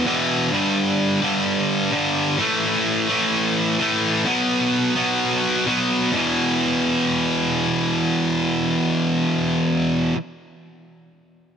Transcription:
0, 0, Header, 1, 2, 480
1, 0, Start_track
1, 0, Key_signature, 1, "minor"
1, 0, Tempo, 466926
1, 541, Time_signature, 4, 2, 24, 8
1, 11891, End_track
2, 0, Start_track
2, 0, Title_t, "Distorted electric guitar"
2, 0, Program_c, 0, 30
2, 58, Note_on_c, 0, 40, 80
2, 72, Note_on_c, 0, 47, 74
2, 85, Note_on_c, 0, 52, 82
2, 524, Note_off_c, 0, 40, 0
2, 531, Note_off_c, 0, 47, 0
2, 535, Note_on_c, 0, 43, 83
2, 538, Note_off_c, 0, 52, 0
2, 548, Note_on_c, 0, 50, 87
2, 560, Note_on_c, 0, 55, 85
2, 1237, Note_off_c, 0, 55, 0
2, 1242, Note_off_c, 0, 43, 0
2, 1249, Note_off_c, 0, 50, 0
2, 1250, Note_on_c, 0, 55, 80
2, 1269, Note_on_c, 0, 50, 69
2, 1277, Note_on_c, 0, 43, 69
2, 1954, Note_off_c, 0, 43, 0
2, 1959, Note_off_c, 0, 55, 0
2, 1967, Note_on_c, 0, 43, 74
2, 1969, Note_off_c, 0, 50, 0
2, 1985, Note_on_c, 0, 50, 84
2, 2001, Note_on_c, 0, 55, 78
2, 2438, Note_off_c, 0, 43, 0
2, 2443, Note_off_c, 0, 50, 0
2, 2447, Note_on_c, 0, 45, 86
2, 2455, Note_off_c, 0, 55, 0
2, 2464, Note_on_c, 0, 52, 80
2, 2477, Note_on_c, 0, 57, 100
2, 3157, Note_off_c, 0, 57, 0
2, 3158, Note_off_c, 0, 45, 0
2, 3166, Note_off_c, 0, 52, 0
2, 3169, Note_on_c, 0, 57, 73
2, 3187, Note_on_c, 0, 52, 70
2, 3202, Note_on_c, 0, 45, 61
2, 3879, Note_off_c, 0, 57, 0
2, 3883, Note_off_c, 0, 45, 0
2, 3888, Note_off_c, 0, 52, 0
2, 3895, Note_on_c, 0, 45, 77
2, 3911, Note_on_c, 0, 52, 79
2, 3927, Note_on_c, 0, 57, 81
2, 4362, Note_off_c, 0, 45, 0
2, 4370, Note_off_c, 0, 52, 0
2, 4378, Note_off_c, 0, 57, 0
2, 4378, Note_on_c, 0, 47, 82
2, 4401, Note_on_c, 0, 54, 78
2, 4407, Note_on_c, 0, 59, 91
2, 5083, Note_off_c, 0, 47, 0
2, 5085, Note_off_c, 0, 59, 0
2, 5094, Note_off_c, 0, 54, 0
2, 5097, Note_on_c, 0, 59, 69
2, 5114, Note_on_c, 0, 54, 63
2, 5129, Note_on_c, 0, 47, 55
2, 5803, Note_off_c, 0, 59, 0
2, 5809, Note_off_c, 0, 47, 0
2, 5811, Note_off_c, 0, 54, 0
2, 5821, Note_on_c, 0, 47, 66
2, 5839, Note_on_c, 0, 54, 67
2, 5854, Note_on_c, 0, 59, 82
2, 6285, Note_off_c, 0, 47, 0
2, 6290, Note_on_c, 0, 40, 80
2, 6294, Note_off_c, 0, 54, 0
2, 6301, Note_off_c, 0, 59, 0
2, 6311, Note_on_c, 0, 47, 80
2, 6336, Note_on_c, 0, 52, 87
2, 10415, Note_off_c, 0, 40, 0
2, 10436, Note_off_c, 0, 47, 0
2, 10462, Note_off_c, 0, 52, 0
2, 11891, End_track
0, 0, End_of_file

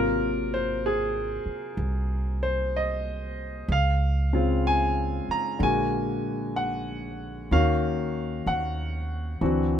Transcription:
0, 0, Header, 1, 4, 480
1, 0, Start_track
1, 0, Tempo, 955414
1, 1850, Time_signature, 4, 2, 24, 8
1, 4918, End_track
2, 0, Start_track
2, 0, Title_t, "Grand piano"
2, 0, Program_c, 0, 0
2, 0, Note_on_c, 0, 48, 44
2, 0, Note_on_c, 0, 54, 42
2, 0, Note_on_c, 0, 58, 43
2, 0, Note_on_c, 0, 65, 48
2, 0, Note_on_c, 0, 70, 79
2, 18, Control_c, 0, 64, 127
2, 265, Note_off_c, 0, 70, 0
2, 270, Note_on_c, 0, 72, 72
2, 425, Note_off_c, 0, 72, 0
2, 431, Note_on_c, 0, 68, 74
2, 1220, Note_on_c, 0, 72, 75
2, 1242, Note_off_c, 0, 68, 0
2, 1365, Note_off_c, 0, 72, 0
2, 1389, Note_on_c, 0, 75, 76
2, 1851, Note_off_c, 0, 48, 0
2, 1853, Note_off_c, 0, 54, 0
2, 1856, Control_c, 0, 64, 0
2, 1859, Note_off_c, 0, 58, 0
2, 1862, Note_off_c, 0, 65, 0
2, 1869, Note_on_c, 0, 77, 83
2, 1874, Note_off_c, 0, 75, 0
2, 1944, Control_c, 0, 64, 127
2, 2175, Note_on_c, 0, 49, 40
2, 2176, Note_on_c, 0, 56, 39
2, 2177, Note_on_c, 0, 60, 43
2, 2184, Note_on_c, 0, 65, 46
2, 2320, Note_off_c, 0, 77, 0
2, 2346, Note_on_c, 0, 80, 89
2, 2666, Note_off_c, 0, 80, 0
2, 2668, Note_on_c, 0, 82, 80
2, 2808, Note_off_c, 0, 56, 0
2, 2809, Note_on_c, 0, 50, 40
2, 2810, Note_off_c, 0, 82, 0
2, 2814, Note_off_c, 0, 49, 0
2, 2815, Note_off_c, 0, 60, 0
2, 2816, Note_on_c, 0, 56, 37
2, 2817, Control_c, 0, 64, 0
2, 2818, Note_off_c, 0, 65, 0
2, 2824, Note_on_c, 0, 58, 39
2, 2828, Note_on_c, 0, 80, 82
2, 2834, Note_on_c, 0, 66, 43
2, 2916, Control_c, 0, 64, 127
2, 3298, Note_on_c, 0, 78, 79
2, 3313, Note_off_c, 0, 80, 0
2, 3753, Note_off_c, 0, 78, 0
2, 3768, Note_off_c, 0, 50, 0
2, 3771, Note_off_c, 0, 58, 0
2, 3772, Note_off_c, 0, 56, 0
2, 3772, Note_off_c, 0, 66, 0
2, 3774, Note_on_c, 0, 51, 52
2, 3776, Control_c, 0, 64, 0
2, 3778, Note_on_c, 0, 58, 43
2, 3779, Note_on_c, 0, 66, 57
2, 3780, Note_on_c, 0, 61, 45
2, 3780, Note_on_c, 0, 77, 79
2, 3864, Control_c, 0, 64, 127
2, 4257, Note_on_c, 0, 78, 82
2, 4268, Note_off_c, 0, 77, 0
2, 4727, Note_off_c, 0, 66, 0
2, 4729, Note_off_c, 0, 51, 0
2, 4729, Note_on_c, 0, 52, 47
2, 4730, Note_on_c, 0, 60, 43
2, 4731, Note_off_c, 0, 58, 0
2, 4732, Note_off_c, 0, 61, 0
2, 4733, Control_c, 0, 64, 0
2, 4734, Note_on_c, 0, 62, 40
2, 4735, Note_on_c, 0, 66, 53
2, 4824, Control_c, 0, 64, 127
2, 4918, Note_off_c, 0, 52, 0
2, 4918, Note_off_c, 0, 60, 0
2, 4918, Note_off_c, 0, 62, 0
2, 4918, Note_off_c, 0, 66, 0
2, 4918, Note_off_c, 0, 78, 0
2, 4918, End_track
3, 0, Start_track
3, 0, Title_t, "Upright bass"
3, 0, Program_c, 1, 32
3, 0, Note_on_c, 1, 32, 70
3, 706, Note_off_c, 1, 32, 0
3, 891, Note_on_c, 1, 36, 72
3, 1831, Note_off_c, 1, 36, 0
3, 1851, Note_on_c, 1, 37, 77
3, 2629, Note_off_c, 1, 37, 0
3, 2813, Note_on_c, 1, 34, 76
3, 3751, Note_off_c, 1, 34, 0
3, 3775, Note_on_c, 1, 39, 69
3, 4231, Note_off_c, 1, 39, 0
3, 4253, Note_on_c, 1, 39, 67
3, 4708, Note_off_c, 1, 39, 0
3, 4729, Note_on_c, 1, 38, 73
3, 4918, Note_off_c, 1, 38, 0
3, 4918, End_track
4, 0, Start_track
4, 0, Title_t, "Muted upright bass strokes"
4, 732, Note_on_c, 9, 29, 33
4, 782, Note_off_c, 9, 29, 0
4, 2655, Note_on_c, 9, 29, 33
4, 2705, Note_off_c, 9, 29, 0
4, 4918, End_track
0, 0, End_of_file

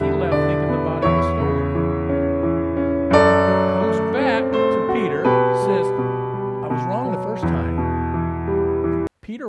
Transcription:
0, 0, Header, 1, 2, 480
1, 0, Start_track
1, 0, Key_signature, 1, "minor"
1, 0, Tempo, 703400
1, 700, Time_signature, 3, 2, 24, 8
1, 3092, Tempo, 718563
1, 6125, End_track
2, 0, Start_track
2, 0, Title_t, "Grand piano"
2, 0, Program_c, 0, 0
2, 0, Control_c, 0, 64, 127
2, 0, Note_on_c, 0, 40, 57
2, 0, Note_on_c, 0, 47, 39
2, 0, Note_on_c, 0, 50, 43
2, 0, Note_on_c, 0, 55, 46
2, 0, Note_on_c, 0, 74, 63
2, 0, Note_on_c, 0, 76, 75
2, 0, Note_on_c, 0, 78, 82
2, 210, Note_off_c, 0, 50, 0
2, 215, Note_off_c, 0, 74, 0
2, 215, Note_on_c, 0, 74, 63
2, 220, Note_on_c, 0, 50, 44
2, 224, Note_off_c, 0, 76, 0
2, 435, Note_off_c, 0, 47, 0
2, 470, Note_on_c, 0, 59, 49
2, 671, Note_off_c, 0, 40, 0
2, 673, Note_off_c, 0, 74, 0
2, 680, Note_off_c, 0, 55, 0
2, 688, Note_off_c, 0, 50, 0
2, 697, Note_on_c, 0, 73, 69
2, 699, Note_off_c, 0, 59, 0
2, 709, Note_on_c, 0, 64, 51
2, 710, Control_c, 0, 64, 0
2, 712, Note_off_c, 0, 78, 0
2, 716, Note_on_c, 0, 40, 59
2, 828, Control_c, 0, 64, 127
2, 953, Note_on_c, 0, 49, 46
2, 1193, Note_on_c, 0, 52, 45
2, 1428, Note_on_c, 0, 61, 50
2, 1625, Note_off_c, 0, 73, 0
2, 1631, Note_off_c, 0, 64, 0
2, 1648, Note_off_c, 0, 52, 0
2, 1658, Note_on_c, 0, 52, 45
2, 1870, Note_off_c, 0, 49, 0
2, 1878, Note_off_c, 0, 61, 0
2, 1888, Note_on_c, 0, 61, 56
2, 2113, Note_off_c, 0, 40, 0
2, 2120, Note_off_c, 0, 52, 0
2, 2120, Note_on_c, 0, 42, 66
2, 2123, Note_off_c, 0, 61, 0
2, 2138, Note_on_c, 0, 69, 65
2, 2138, Note_on_c, 0, 74, 95
2, 2140, Control_c, 0, 64, 0
2, 2278, Control_c, 0, 64, 127
2, 2371, Note_on_c, 0, 54, 52
2, 2601, Note_on_c, 0, 57, 55
2, 2845, Note_on_c, 0, 60, 59
2, 3068, Note_off_c, 0, 69, 0
2, 3073, Note_off_c, 0, 57, 0
2, 3083, Note_on_c, 0, 57, 45
2, 3094, Note_on_c, 0, 72, 72
2, 3123, Note_off_c, 0, 74, 0
2, 3301, Note_off_c, 0, 54, 0
2, 3328, Note_on_c, 0, 66, 49
2, 3536, Note_off_c, 0, 42, 0
2, 3544, Note_off_c, 0, 60, 0
2, 3550, Note_off_c, 0, 57, 0
2, 3561, Note_off_c, 0, 66, 0
2, 3569, Note_on_c, 0, 47, 62
2, 3569, Note_on_c, 0, 71, 69
2, 3577, Control_c, 0, 64, 0
2, 3580, Note_on_c, 0, 67, 49
2, 3584, Note_off_c, 0, 72, 0
2, 3680, Control_c, 0, 64, 127
2, 3819, Note_on_c, 0, 55, 46
2, 4048, Note_off_c, 0, 47, 0
2, 4058, Note_on_c, 0, 47, 44
2, 4262, Note_off_c, 0, 71, 0
2, 4268, Note_off_c, 0, 67, 0
2, 4287, Note_off_c, 0, 55, 0
2, 4297, Note_on_c, 0, 55, 42
2, 4522, Note_off_c, 0, 47, 0
2, 4528, Note_off_c, 0, 55, 0
2, 4540, Control_c, 0, 64, 0
2, 4541, Note_on_c, 0, 47, 52
2, 4657, Control_c, 0, 64, 127
2, 4772, Note_on_c, 0, 54, 39
2, 5011, Note_off_c, 0, 47, 0
2, 5011, Note_off_c, 0, 54, 0
2, 5026, Note_on_c, 0, 40, 57
2, 5028, Control_c, 0, 64, 0
2, 5150, Control_c, 0, 64, 127
2, 5260, Note_on_c, 0, 47, 43
2, 5502, Note_on_c, 0, 52, 42
2, 5725, Note_on_c, 0, 55, 49
2, 5959, Note_off_c, 0, 52, 0
2, 5969, Note_on_c, 0, 52, 44
2, 6125, Note_off_c, 0, 40, 0
2, 6125, Note_off_c, 0, 47, 0
2, 6125, Note_off_c, 0, 52, 0
2, 6125, Note_off_c, 0, 55, 0
2, 6125, End_track
0, 0, End_of_file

